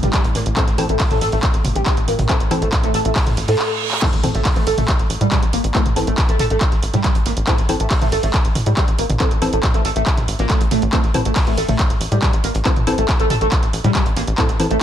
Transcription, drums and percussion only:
0.03 snare, closed hi-hat, mid tom
0.13 kick, snare, clap, closed hi-hat, shaker
0.24 closed hi-hat
0.35 snare, open hi-hat, shaker
0.46 closed hi-hat
0.56 kick, clap, closed hi-hat, mid tom, shaker
0.68 snare, closed hi-hat
0.78 open hi-hat, shaker
0.89 closed hi-hat
0.99 kick, snare, clap, closed hi-hat, open hi-hat
1.11 closed hi-hat, mid tom
1.21 open hi-hat, shaker
1.32 closed hi-hat
1.43 kick, clap, closed hi-hat, shaker
1.54 closed hi-hat
1.65 mid tom, open hi-hat, shaker
1.76 closed hi-hat
1.86 kick, snare, clap, closed hi-hat, shaker
1.97 closed hi-hat
2.08 open hi-hat, shaker
2.19 closed hi-hat, mid tom
2.29 kick, clap, closed hi-hat, shaker
2.40 closed hi-hat
2.51 snare, open hi-hat, shaker
2.62 closed hi-hat
2.72 kick, snare, clap, closed hi-hat, mid tom, shaker
2.84 closed hi-hat
2.94 snare, open hi-hat, shaker
3.05 closed hi-hat
3.15 kick, snare, clap, closed hi-hat, open hi-hat
3.27 closed hi-hat, mid tom
3.37 open hi-hat, shaker
3.48 snare, closed hi-hat, open hi-hat
3.59 clap
3.91 clap
4.02 kick, clap, closed hi-hat, crash
4.13 snare, closed hi-hat
4.24 mid tom, open hi-hat, shaker
4.35 closed hi-hat
4.45 kick, snare, clap, closed hi-hat, open hi-hat
4.56 closed hi-hat
4.67 open hi-hat, shaker
4.78 closed hi-hat, mid tom
4.88 kick, clap, closed hi-hat, shaker
4.99 closed hi-hat
5.10 open hi-hat, shaker
5.21 closed hi-hat
5.31 kick, snare, clap, closed hi-hat, mid tom, shaker
5.43 closed hi-hat
5.53 open hi-hat
5.64 closed hi-hat
5.74 kick, clap, closed hi-hat, shaker
5.86 closed hi-hat, mid tom
5.96 snare, open hi-hat
6.07 closed hi-hat
6.18 kick, snare, clap, closed hi-hat, shaker
6.29 closed hi-hat
6.39 snare, mid tom, open hi-hat, shaker
6.50 closed hi-hat
6.61 kick, clap, closed hi-hat, shaker
6.72 snare, closed hi-hat
6.83 open hi-hat, shaker
6.94 snare, closed hi-hat, mid tom
7.04 kick, snare, clap, closed hi-hat, shaker
7.15 closed hi-hat
7.26 snare, open hi-hat, shaker
7.37 closed hi-hat
7.47 kick, clap, closed hi-hat, mid tom, shaker
7.58 snare, closed hi-hat
7.69 open hi-hat
7.80 closed hi-hat
7.90 kick, snare, clap, closed hi-hat, open hi-hat
8.02 closed hi-hat, mid tom
8.12 open hi-hat, shaker
8.23 closed hi-hat
8.33 kick, clap, closed hi-hat, shaker
8.45 closed hi-hat
8.55 mid tom, open hi-hat
8.66 closed hi-hat
8.77 kick, snare, clap, closed hi-hat, shaker
8.88 closed hi-hat
8.98 open hi-hat, shaker
9.10 closed hi-hat, mid tom
9.20 kick, clap, closed hi-hat, shaker
9.31 closed hi-hat
9.42 snare, open hi-hat
9.53 closed hi-hat
9.63 kick, snare, clap, closed hi-hat, mid tom, shaker
9.74 closed hi-hat
9.85 snare, open hi-hat, shaker
9.96 closed hi-hat
10.06 kick, clap, closed hi-hat, shaker
10.17 snare, closed hi-hat, mid tom
10.28 open hi-hat
10.39 snare, closed hi-hat
10.50 kick, snare, clap, closed hi-hat, shaker
10.61 closed hi-hat
10.71 snare, mid tom, open hi-hat, shaker
10.82 closed hi-hat
10.93 kick, clap, closed hi-hat, shaker
11.03 snare, closed hi-hat
11.14 mid tom, open hi-hat, shaker
11.25 closed hi-hat
11.36 kick, snare, clap, closed hi-hat, open hi-hat
11.47 closed hi-hat
11.58 open hi-hat, shaker
11.69 closed hi-hat, mid tom
11.79 kick, clap, closed hi-hat, shaker
11.90 closed hi-hat
12.01 open hi-hat
12.12 closed hi-hat
12.22 kick, snare, clap, closed hi-hat, mid tom, shaker
12.33 closed hi-hat
12.44 open hi-hat, shaker
12.54 closed hi-hat
12.65 kick, clap, closed hi-hat, shaker
12.76 closed hi-hat, mid tom
12.87 snare, open hi-hat, shaker
12.98 closed hi-hat
13.08 kick, snare, clap, closed hi-hat, shaker
13.20 closed hi-hat
13.30 snare, mid tom, open hi-hat, shaker
13.41 closed hi-hat
13.52 kick, clap, closed hi-hat, shaker
13.62 snare, closed hi-hat
13.73 open hi-hat, shaker
13.84 snare, closed hi-hat, mid tom
13.95 kick, snare, clap, closed hi-hat
14.06 closed hi-hat
14.16 snare, open hi-hat, shaker
14.27 closed hi-hat
14.38 kick, clap, closed hi-hat, mid tom, shaker
14.49 snare, closed hi-hat
14.60 open hi-hat, shaker
14.71 closed hi-hat

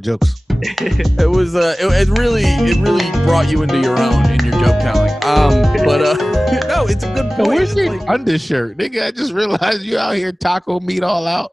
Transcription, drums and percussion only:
0.22 kick, cabasa
0.36 cabasa
0.64 cabasa
0.78 finger snap, cabasa
0.92 cabasa
1.04 kick, cabasa
1.19 kick, cabasa
1.33 cabasa
1.61 cabasa, claves
1.75 cabasa
1.89 cabasa
2.03 cabasa
2.16 finger snap, cabasa
2.30 cabasa
2.44 kick, cabasa
2.58 cabasa
2.72 cabasa, claves
2.86 cabasa
3.00 finger snap, cabasa
3.14 cabasa
3.29 cabasa
3.42 cabasa
3.57 cabasa
3.83 cabasa
3.98 cabasa
4.12 cabasa
4.25 kick, cabasa
4.39 finger snap, cabasa
4.53 cabasa
4.66 kick, cabasa
4.82 cabasa
4.95 cabasa
5.09 cabasa
5.22 finger snap, cabasa
5.37 cabasa
5.50 kick, cabasa
5.64 kick, cabasa
5.78 cabasa
6.05 cabasa, claves
6.33 cabasa
6.48 cabasa
6.62 finger snap, cabasa
6.74 cabasa
6.89 kick, cabasa
7.04 cabasa
7.17 cabasa, claves
7.31 cabasa
7.45 finger snap, cabasa
7.59 cabasa
7.72 kick, cabasa
7.87 cabasa
8.00 cabasa
8.28 cabasa
8.41 cabasa
8.56 cabasa
8.69 kick, cabasa
8.83 finger snap, cabasa
8.97 cabasa

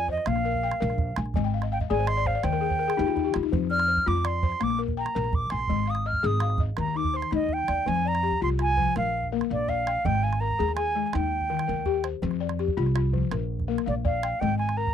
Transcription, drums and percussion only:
0.08 calabash thump
0.17 calabash click
0.26 calabash click
0.36 calabash click
0.54 calabash thump
0.71 calabash click
0.90 calabash click
0.98 calabash thump
1.16 calabash click
1.26 calabash click
1.34 calabash thump
1.62 calabash click
1.81 calabash thump
2.07 calabash click
2.25 calabash thump
2.43 calabash click
2.53 calabash click
2.71 calabash thump
2.90 calabash click
3.08 calabash click
3.17 calabash thump
3.34 calabash click
3.43 calabash click
3.53 calabash thump
3.79 calabash click
3.97 calabash thump
4.25 calabash click
4.43 calabash thump
4.52 calabash click
4.61 calabash click
4.70 calabash click
4.88 calabash thump
5.06 calabash click
5.24 calabash click
5.33 calabash thump
5.50 calabash click
5.59 calabash click
5.68 calabash thump
5.86 calabash click
5.95 calabash click
6.13 calabash thump
6.40 calabash click
6.50 calabash click
6.58 calabash thump
6.77 calabash click
6.86 calabash click
6.95 calabash click
7.05 calabash thump
7.14 calabash click
7.22 calabash click
7.31 calabash click
7.49 calabash thump
7.58 calabash click
7.68 calabash click
7.86 calabash thump
7.96 calabash click
8.15 calabash click
8.24 calabash click
8.32 calabash thump
8.50 calabash click
8.59 calabash click
8.77 calabash thump
8.96 calabash click
9.23 calabash thump
9.41 calabash click
9.68 calabash thump
9.87 calabash click
10.05 calabash thump
10.15 calabash click
10.33 calabash click
10.42 calabash click
10.50 calabash thump
10.69 calabash click
10.77 calabash click
11.13 calabash click
11.41 calabash thump
11.59 calabash click
11.86 calabash thump
12.04 calabash click
12.22 calabash thump
12.31 calabash click
12.49 calabash click
12.59 calabash click
12.68 calabash thump
12.86 calabash click
12.96 calabash click
13.14 calabash thump
13.31 calabash click
13.60 calabash thump
13.78 calabash click
14.05 calabash thump
14.23 calabash click
14.42 calabash thump
14.60 calabash click
14.69 calabash click
14.87 calabash thump

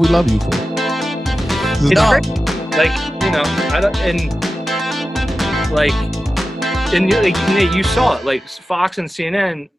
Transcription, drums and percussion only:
0.04 kick, closed hi-hat
0.17 snare
0.28 kick, closed hi-hat
0.41 closed hi-hat
0.53 snare, clap, closed hi-hat
0.77 closed hi-hat
0.89 closed hi-hat
1.01 closed hi-hat
1.26 kick, closed hi-hat
1.38 snare, closed hi-hat
1.50 snare, clap, closed hi-hat
1.75 kick, closed hi-hat
1.87 closed hi-hat
1.99 kick, closed hi-hat
2.23 closed hi-hat
2.36 kick, closed hi-hat
2.48 snare, clap, closed hi-hat
2.72 closed hi-hat
2.85 kick, closed hi-hat
2.96 closed hi-hat
3.21 closed hi-hat
3.33 snare, closed hi-hat
3.45 clap, closed hi-hat, open hi-hat
3.58 snare
3.70 kick, closed hi-hat
3.82 closed hi-hat
3.94 kick, closed hi-hat
4.07 snare
4.18 kick, closed hi-hat
4.31 closed hi-hat
4.43 snare, clap, closed hi-hat
4.67 closed hi-hat
4.80 closed hi-hat
4.92 closed hi-hat
5.16 kick, closed hi-hat
5.28 snare, closed hi-hat
5.40 snare, clap, closed hi-hat
5.64 kick, closed hi-hat
5.77 closed hi-hat
5.89 kick, closed hi-hat
6.13 closed hi-hat
6.26 kick, closed hi-hat
6.38 snare, clap, closed hi-hat
6.62 closed hi-hat
6.75 kick, closed hi-hat
6.86 closed hi-hat
7.11 closed hi-hat
7.23 snare, closed hi-hat
7.35 clap, closed hi-hat, open hi-hat
7.48 snare
7.60 kick, closed hi-hat
7.72 closed hi-hat
7.84 kick, floor tom, crash

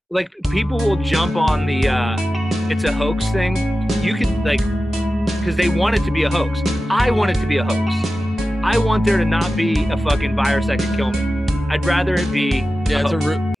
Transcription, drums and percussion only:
0.45 kick, closed hi-hat
0.79 closed hi-hat
1.13 snare, closed hi-hat
1.48 kick, closed hi-hat
1.82 kick, closed hi-hat
2.18 closed hi-hat
2.51 snare, closed hi-hat
2.86 closed hi-hat
3.21 closed hi-hat
3.56 closed hi-hat
3.89 snare, closed hi-hat
4.24 kick, closed hi-hat
4.58 kick, closed hi-hat
4.93 closed hi-hat
5.27 snare, closed hi-hat
5.62 closed hi-hat
5.97 kick, closed hi-hat
6.31 closed hi-hat
6.66 snare, closed hi-hat
7.00 kick, closed hi-hat
7.35 kick, closed hi-hat
7.70 closed hi-hat
8.04 snare, closed hi-hat
8.38 closed hi-hat
8.73 closed hi-hat
9.07 closed hi-hat
9.41 snare, closed hi-hat
9.75 kick, closed hi-hat
10.10 kick, closed hi-hat
10.45 closed hi-hat
10.79 snare, closed hi-hat
11.14 closed hi-hat
11.48 kick, closed hi-hat
11.83 closed hi-hat
12.17 snare, closed hi-hat
12.51 kick, closed hi-hat
12.86 kick, closed hi-hat
13.21 closed hi-hat

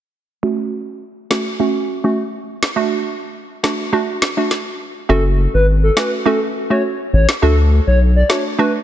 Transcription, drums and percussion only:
1.31 snare
2.63 snare
3.64 snare
4.22 snare
4.51 snare
5.97 snare
7.29 snare
8.30 snare

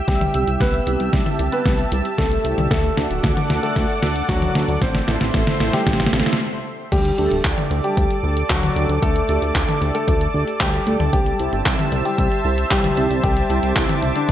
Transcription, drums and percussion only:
0.08 kick, snare, closed hi-hat
0.21 closed hi-hat, high tom
0.34 closed hi-hat
0.47 closed hi-hat
0.60 kick, snare, closed hi-hat
0.74 closed hi-hat
0.87 closed hi-hat
1.00 closed hi-hat
1.13 kick, snare, closed hi-hat
1.26 closed hi-hat, high tom
1.39 closed hi-hat
1.52 closed hi-hat
1.66 kick, snare, closed hi-hat
1.79 closed hi-hat
1.92 closed hi-hat
2.05 closed hi-hat
2.18 kick, snare, closed hi-hat
2.32 closed hi-hat
2.45 closed hi-hat
2.58 closed hi-hat, high tom
2.71 kick, snare, closed hi-hat
2.84 closed hi-hat
2.97 snare, closed hi-hat
3.11 closed hi-hat
3.23 kick, snare, closed hi-hat
3.37 closed hi-hat, high tom
3.50 snare, closed hi-hat
3.63 closed hi-hat
3.76 kick, snare, closed hi-hat
3.90 closed hi-hat
4.03 snare, closed hi-hat
4.16 closed hi-hat
4.29 kick, snare, closed hi-hat
4.42 closed hi-hat, high tom
4.55 snare, closed hi-hat
4.68 closed hi-hat
4.81 kick, snare, closed hi-hat
4.95 snare, closed hi-hat
5.08 snare, closed hi-hat
5.21 snare, closed hi-hat
5.34 kick, snare, closed hi-hat
5.47 snare, closed hi-hat, high tom
5.60 snare, closed hi-hat
5.73 snare, closed hi-hat
5.87 kick, snare, closed hi-hat
5.93 snare
6.00 snare, closed hi-hat
6.07 snare
6.13 snare, closed hi-hat
6.20 snare
6.26 snare, closed hi-hat
6.33 snare
6.92 kick, closed hi-hat, crash
7.05 closed hi-hat
7.18 closed hi-hat
7.31 closed hi-hat
7.45 kick, clap, closed hi-hat
7.58 closed hi-hat, high tom
7.71 closed hi-hat
7.84 closed hi-hat
7.97 kick, closed hi-hat
8.10 closed hi-hat
8.37 closed hi-hat
8.50 kick, clap, closed hi-hat
8.63 closed hi-hat, high tom
8.76 closed hi-hat
8.90 closed hi-hat
9.02 kick, closed hi-hat
9.16 closed hi-hat
9.29 closed hi-hat
9.42 closed hi-hat
9.55 kick, clap, closed hi-hat
9.69 closed hi-hat, high tom
9.82 closed hi-hat
9.95 closed hi-hat
10.08 kick, closed hi-hat
10.21 closed hi-hat
10.47 closed hi-hat
10.60 kick, clap, closed hi-hat
10.74 closed hi-hat
10.87 closed hi-hat
11.00 closed hi-hat, high tom
11.13 kick, closed hi-hat
11.26 closed hi-hat
11.39 closed hi-hat
11.53 closed hi-hat
11.66 kick, clap, closed hi-hat
11.79 closed hi-hat, high tom
11.92 closed hi-hat
12.05 closed hi-hat
12.18 kick, closed hi-hat
12.32 closed hi-hat
12.58 closed hi-hat
12.71 kick, clap, closed hi-hat
12.84 closed hi-hat, high tom
12.97 closed hi-hat
13.11 closed hi-hat
13.24 kick, closed hi-hat
13.37 closed hi-hat
13.50 closed hi-hat
13.63 closed hi-hat
13.76 kick, clap, closed hi-hat
13.89 closed hi-hat, high tom
14.02 closed hi-hat
14.16 closed hi-hat
14.29 kick, closed hi-hat

